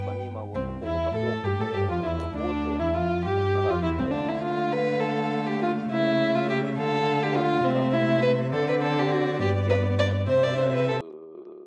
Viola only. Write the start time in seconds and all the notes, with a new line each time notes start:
Already playing: B3
0.55 C4
0.86 E4
1.16 A4
1.45 G4
1.61 A4
1.76 G4
1.91 F4
2.06 E4
2.37 D4
2.80 E4
2.96 F4
3.26 G4
3.70 F4
3.83 E4
3.99 C4
4.14 A3
7.65 A3
8.53 C4
9.40 B3
10.28 C4